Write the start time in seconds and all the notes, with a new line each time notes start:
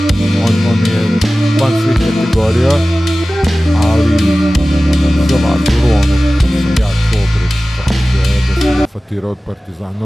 Already playing: D4
0.09 G2 F3 A3 B3, kick, ride
0.47 ride
0.85 ride
1.21 A2 D4, snare, ride
1.57 D#4, ride
1.62 E4
1.96 F3 A3 B3, kick, snare, ride
2.33 F2, kick, ride
2.70 ride
3.07 ride
3.29 G4
3.43 E2, snare, ride
3.65 D4
3.82 ride
4.18 F#3 D4, ride
4.55 D2 E3 F#3 C4, kick, ride
4.93 ride
5.29 ride
5.66 C2, snare, ride
6.03 ride
6.40 E3 F#3 C4, kick, ride
6.76 A1, kick, ride
7.13 ride
7.51 ride
7.86 B1, snare, ride
8.24 ride
8.57 F4
8.61 D4 F#4, ride